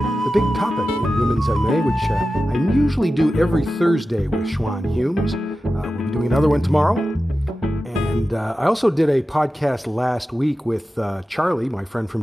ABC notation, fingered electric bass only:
X:1
M:4/4
L:1/16
Q:"Swing 16ths" 1/4=91
K:F#dor
V:1 name="Fingered electric bass" clef=bass
z2 B,,, z3 F,,,2 C,,2 z B,,, A,,, z =G,,, z | F,,,2 z2 A,,,2 z3 F,,, z F,,, z E,,, z =G,,, | z2 F,,, z3 C,,2 F,,2 z E,, C,, z =G,,, z | F,,,2 z12 z2 |]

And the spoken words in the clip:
The Big Topic in Women's MMA, which uh, I usually do every Thursday with Schwan Humes. Uh, we'll be doing another one tomorrow. And uh, I also did a podcast last week with uh, Charlie, my friend from